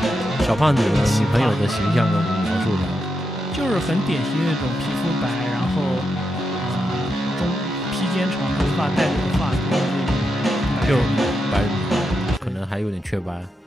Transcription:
Already playing: distorted electric guitar A2 A3
0.02 transistor combo organ E4, snare, ride
0.11 distorted electric guitar F#2 F#3
0.21 transistor combo organ A3, ride
0.29 distorted electric guitar C3 C4
0.39 muted distorted electric guitar stroke, kick, snare, ride
0.43 transistor combo organ A#3
0.58 distorted electric guitar F#2, ride
0.76 snare, ride
0.94 distorted electric guitar C#3 C#4, kick, ride
1.04 kick
1.68 distorted electric guitar A2 A3, transistor combo organ D#5
1.73 transistor combo organ E5
1.86 distorted electric guitar E2 E3
2.25 distorted electric guitar F#2 F#3
2.43 distorted electric guitar A2 A3
2.47 transistor combo organ F#5
2.61 distorted electric guitar F#2 C#3
2.66 distorted electric guitar F#3
2.80 distorted electric guitar F#3
2.84 distorted electric guitar C#3
2.98 distorted electric guitar F#2 C#3
3.03 distorted electric guitar F#3
3.18 distorted electric guitar F#3
3.22 distorted electric guitar C#3
3.35 distorted electric guitar F#2 C#3
3.40 distorted electric guitar F#3
3.53 distorted electric guitar C#3 F#3
3.58 distorted electric guitar F#2
3.72 distorted electric guitar F#2 C#3
3.76 distorted electric guitar F#3
3.91 distorted electric guitar F#3
3.96 distorted electric guitar C#3
4.09 distorted electric guitar C#3 G#3
4.14 distorted electric guitar C#4
4.29 distorted electric guitar C#4
4.34 distorted electric guitar G#3
4.47 distorted electric guitar C#3 G#3
4.52 distorted electric guitar C#4
4.66 distorted electric guitar C#4
4.70 distorted electric guitar G#3
4.84 distorted electric guitar C#3 G#3
4.89 distorted electric guitar C#4
5.04 distorted electric guitar C#3 G#3 C#4
5.22 distorted electric guitar C#3 G#3
5.27 distorted electric guitar C#4
5.41 distorted electric guitar G#3 C#4
5.60 distorted electric guitar F#2 C#3
5.64 distorted electric guitar F#3
5.80 distorted electric guitar C#3 F#3
5.97 distorted electric guitar F#2 C#3
6.02 distorted electric guitar F#3
6.16 distorted electric guitar F#3
6.20 distorted electric guitar C#3
6.34 distorted electric guitar F#2 C#3
6.39 distorted electric guitar F#3
6.53 distorted electric guitar C#3 F#3
6.58 distorted electric guitar F#2
6.72 distorted electric guitar F#2 C#3
6.76 distorted electric guitar F#3
6.89 distorted electric guitar F#3
6.93 distorted electric guitar C#3
7.08 distorted electric guitar C#3 G#3
7.12 distorted electric guitar C#4
7.27 distorted electric guitar C#4
7.32 distorted electric guitar G#3
7.45 distorted electric guitar C#3 G#3
7.50 distorted electric guitar C#4
7.63 distorted electric guitar C#4
7.68 distorted electric guitar G#3
7.82 distorted electric guitar C#3 G#3 C#4
8.00 distorted electric guitar G#3 C#4
8.05 distorted electric guitar C#3
8.19 distorted electric guitar C#3 G#3
8.24 distorted electric guitar C#4
8.39 distorted electric guitar G#3 C#4
8.57 distorted electric guitar F#2 C#3, kick, crash
8.62 distorted electric guitar F#3
8.76 distorted electric guitar F#3
8.81 distorted electric guitar C#3
8.95 distorted electric guitar F#2 C#3, snare, crash
8.99 distorted electric guitar F#3
9.14 distorted electric guitar F#3, kick
9.18 distorted electric guitar C#3
9.33 distorted electric guitar F#2 C#3, kick, crash
9.37 distorted electric guitar F#3
9.50 distorted electric guitar C#3 F#3, kick
9.55 distorted electric guitar F#2
9.69 distorted electric guitar F#2 C#3, snare, crash
9.74 distorted electric guitar F#3
9.86 distorted electric guitar F#3
9.91 distorted electric guitar C#3
10.05 distorted electric guitar C#3 G#3, kick, crash
10.10 distorted electric guitar C#4
10.23 distorted electric guitar C#4
10.28 distorted electric guitar G#3
10.41 distorted electric guitar C#3 G#3, snare, crash
10.46 distorted electric guitar C#4
10.60 distorted electric guitar C#4, kick
10.65 distorted electric guitar G#3
10.79 distorted electric guitar C#3 G#3, kick, crash
10.84 distorted electric guitar C#4
10.97 distorted electric guitar G#3 C#4, kick
11.02 distorted electric guitar C#3
11.17 distorted electric guitar C#3 G#3, snare, crash
11.21 distorted electric guitar C#4
11.34 distorted electric guitar C#4
11.39 distorted electric guitar G#3
11.52 distorted electric guitar F#2 C#3, kick, crash
11.57 distorted electric guitar F#3
11.71 distorted electric guitar F#3
11.75 distorted electric guitar C#3
11.88 distorted electric guitar F#2 C#3, snare, crash
11.93 distorted electric guitar F#3
12.07 distorted electric guitar F#3, kick
12.11 distorted electric guitar C#3
12.27 distorted electric guitar F#2 C#3, kick, crash
12.31 distorted electric guitar F#3

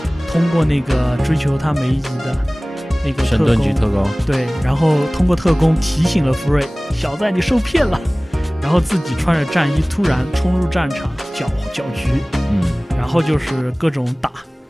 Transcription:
Already playing: analog synth pad F#3 A#3 D#4, grand piano A#3 D#4 G#4, downlifter
0.05 analog synth bass D#2, kick, closed hi-hat
0.19 supersaw synth C#5
0.33 grand piano A#3 D#4 F#4, closed hi-hat
0.62 analog synth bass D#2, kick, closed hi-hat
0.90 analog synth bass A#1, grand piano A#3 D#4 F#4, snare, clap, closed hi-hat, tambourine
1.19 analog synth bass C#2, analog synth pad F3 G#3 C#4, grand piano C#4 F4 G#4, open hi-hat
1.48 closed hi-hat
1.76 supersaw synth D#5, closed hi-hat
1.91 analog synth bass A#1, kick
2.04 grand piano C#4 F4 G#4, snare, clap, closed hi-hat, tambourine
2.19 supersaw synth F5
2.33 analog synth bass G#1, kick, closed hi-hat
2.48 supersaw synth D#5
2.62 grand piano C#4 F4 A#4, closed hi-hat
2.90 analog synth bass C#2, supersaw synth C#5, kick, closed hi-hat
3.18 analog synth bass C#2, grand piano C#4 F4 G#4, supersaw synth D#5, snare, clap, closed hi-hat, tambourine
3.48 analog synth bass A#1, supersaw synth C#5, kick, open hi-hat
3.76 analog synth bass C2, analog synth pad G#3 C4, grand piano C4 F4 G#4, kick, closed hi-hat
4.05 supersaw synth C5, closed hi-hat
4.19 analog synth bass A#1, kick
4.33 grand piano C4 F4 G#4, snare, clap, closed hi-hat, tambourine
4.48 supersaw synth A#4
4.62 analog synth bass C2, kick, closed hi-hat
4.76 supersaw synth C5
4.90 grand piano C4 F4 G#4, closed hi-hat
5.19 analog synth bass C2, kick, closed hi-hat
5.47 analog synth bass G#1, grand piano C4 F4 G#4, snare, clap, closed hi-hat, tambourine
5.76 analog synth bass G#1, open hi-hat
6.04 analog synth bass A#1, analog synth pad A#3 C#4, grand piano C#4 F4 A#4, closed hi-hat
6.33 supersaw synth C#5, closed hi-hat
6.48 analog synth bass G#1, kick
6.61 grand piano C#4 F4 A#4, snare, clap, closed hi-hat, tambourine
6.76 supersaw synth D#5
6.90 analog synth bass A#1, kick, closed hi-hat
7.05 supersaw synth F5
7.19 grand piano C#4 F4 A#4, closed hi-hat
7.48 analog synth bass A#1, supersaw synth C#5, kick, closed hi-hat
7.76 analog synth bass F1, grand piano C#4 F4 A#4, snare, clap, closed hi-hat, tambourine
8.05 analog synth bass C#2, kick, open hi-hat
8.33 analog synth bass D#2, analog synth pad F#3 D#4, grand piano D#4 F#4 A#4, kick, closed hi-hat
8.62 supersaw synth G#4, closed hi-hat
8.76 analog synth bass C#2, kick
8.90 grand piano D#4 F#4 A#4, snare, clap, closed hi-hat, tambourine
9.05 supersaw synth A#4
9.19 analog synth bass D#2, kick, closed hi-hat
9.34 supersaw synth C#5
9.48 grand piano D#4 F#4 A#4, closed hi-hat
9.76 analog synth bass D#2, kick, closed hi-hat
10.04 analog synth bass A#1, grand piano D#4 F#4 A#4, snare, clap, closed hi-hat, tambourine
10.33 analog synth bass C#2, analog synth pad F3 G#3 C#4, grand piano C#4 F4 G#4, open hi-hat
10.62 closed hi-hat
10.90 supersaw synth D#5, closed hi-hat
11.05 analog synth bass A#1, kick
11.19 grand piano C#4 F4 G#4, snare, clap, closed hi-hat, tambourine
11.34 supersaw synth F5
11.48 analog synth bass G#1, kick, closed hi-hat
11.62 supersaw synth D#5
11.76 grand piano C#4 F4 A#4, closed hi-hat
12.05 analog synth bass C#2, supersaw synth C#5, kick, closed hi-hat
12.33 analog synth bass C#2, grand piano C#4 F4 A#4, supersaw synth D#5, snare, clap, closed hi-hat, tambourine
12.62 analog synth bass A#1, supersaw synth C#5, kick, open hi-hat
12.90 analog synth bass C2, grand piano C4 F4 G#4, analog synth pad C4, kick, closed hi-hat
13.19 supersaw synth G#4, closed hi-hat
13.33 analog synth bass A#1, kick
13.47 grand piano C4 F4 G#4, snare, clap, closed hi-hat, tambourine

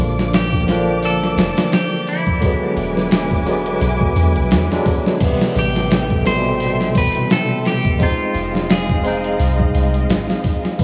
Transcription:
Already playing: 808-style bass A#1, tine electric piano D3 F3 A#3 D4, string section A#3 D5 D6
0.19 snare
0.33 clean electric guitar G4, snare, open hi-hat
0.53 kick
0.67 tine electric piano D3 F3 A#3, snare, open hi-hat
0.71 tine electric piano D4
1.03 clean electric guitar A4, open hi-hat
1.24 snare
1.37 808-style bass F1, snare, open hi-hat
1.57 snare, open hi-hat
1.72 clean electric guitar G4, snare, open hi-hat
2.07 clean electric guitar E4, open hi-hat
2.27 kick
2.41 tine electric piano D3 F#3 G#3, string section B4 E5 G#5 D6, kick, open hi-hat
2.46 tine electric piano B3
2.77 808-style bass E1, open hi-hat
2.97 snare
3.11 snare, open hi-hat
3.31 kick
3.46 tine electric piano D3 F#3 G#3, open hi-hat
3.50 tine electric piano B3
3.66 closed hi-hat
3.81 808-style bass B1, open hi-hat
4.01 kick
4.16 808-style bass E2, open hi-hat
4.36 808-style bass B1, closed hi-hat
4.51 808-style bass E2, snare, open hi-hat
4.71 tine electric piano D3 F#3 G#3 D4, snare
4.86 kick, open hi-hat
5.06 snare
5.20 tine electric piano C3 E3 G3, string section A4 E5 G5, kick, open hi-hat, crash
5.25 tine electric piano B3
5.41 snare
5.56 808-style bass A1, clean electric guitar G4, open hi-hat
5.76 snare
5.91 snare, open hi-hat
6.10 kick
6.25 tine electric piano C3 E3 G3, clean electric guitar C5, snare, open hi-hat
6.29 tine electric piano B2
6.60 open hi-hat
6.81 snare
6.95 808-style bass G1, clean electric guitar B4, kick, open hi-hat
7.15 closed hi-hat
7.30 clean electric guitar A4, snare, open hi-hat
7.65 clean electric guitar G4, snare, open hi-hat
7.85 kick
7.99 tine electric piano G#3 C4 D#4, string section G#3 D#5 F5, kick, open hi-hat
8.03 clean electric guitar F4, tine electric piano G5
8.35 808-style bass F1, open hi-hat
8.55 snare
8.70 clean electric guitar G#4, snare, open hi-hat
8.89 kick
9.03 tine electric piano G#3 C4 D#4, open hi-hat
9.08 tine electric piano G5
9.24 closed hi-hat
9.39 808-style bass C2, open hi-hat
9.59 kick
9.74 808-style bass C2, open hi-hat
9.94 closed hi-hat
10.09 808-style bass G#1, snare, open hi-hat
10.30 snare
10.44 kick, open hi-hat
10.65 snare
10.78 tine electric piano C3 E3, string section A4 E5 G5, kick, open hi-hat

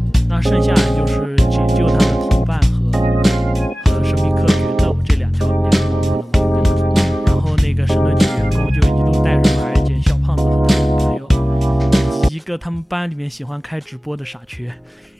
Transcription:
0.14 fingered electric bass A#1, kick, closed hi-hat
0.45 tonewheel organ G#3 C4 C#4 G#4, closed hi-hat
0.76 snare, closed hi-hat, tambourine
1.07 closed hi-hat
1.38 fingered electric bass A#1, tonewheel organ G#3 C4 C#4 F4, kick, closed hi-hat
1.69 closed hi-hat
1.87 snare
2.00 snare, closed hi-hat, tambourine
2.31 fingered electric bass A#1, kick, closed hi-hat
2.62 fingered electric bass A#1, kick, closed hi-hat
2.93 tonewheel organ G#3 C4 C#4 F4 D#5, closed hi-hat
3.24 tonewheel organ F5, snare, closed hi-hat, tambourine
3.55 tonewheel organ G#5, closed hi-hat
3.86 fingered electric bass F1, tonewheel organ G#3 C4 D#4 G4, kick, closed hi-hat
4.17 closed hi-hat
4.48 snare, closed hi-hat, tambourine
4.79 fingered electric bass F1, kick, closed hi-hat
5.10 fingered electric bass F1, kick, closed hi-hat
5.40 tonewheel organ G#3 C4 D#4 G4, closed hi-hat
5.72 snare, closed hi-hat, tambourine
6.03 closed hi-hat
6.34 fingered electric bass F1, tonewheel organ G#3 C4 D#4 G4, kick, closed hi-hat
6.65 kick, closed hi-hat
6.96 snare, closed hi-hat, tambourine
7.27 fingered electric bass F1, kick, closed hi-hat
7.45 snare
7.58 fingered electric bass F1, kick, closed hi-hat
7.89 tonewheel organ G#3 C4 D#4 G4, closed hi-hat
8.20 tonewheel organ F5, snare, closed hi-hat, tambourine
8.37 fingered electric bass G#1
8.51 fingered electric bass A#1, tonewheel organ G#5, closed hi-hat
8.68 fingered electric bass C2
8.82 fingered electric bass C#2, tonewheel organ G#3 B3 D#4 F4, kick, closed hi-hat
9.13 closed hi-hat
9.44 snare, closed hi-hat, tambourine
9.75 fingered electric bass C#2, kick, closed hi-hat
10.06 fingered electric bass C#2, kick, closed hi-hat
10.37 tonewheel organ G#3 B3 D#4 F4, closed hi-hat
10.69 snare, closed hi-hat, tambourine
10.99 closed hi-hat
11.30 fingered electric bass C2, tonewheel organ A#3 C#4 E4 G4, kick, closed hi-hat
11.61 closed hi-hat
11.79 snare
11.92 snare, closed hi-hat, tambourine
12.23 fingered electric bass C2, kick, closed hi-hat

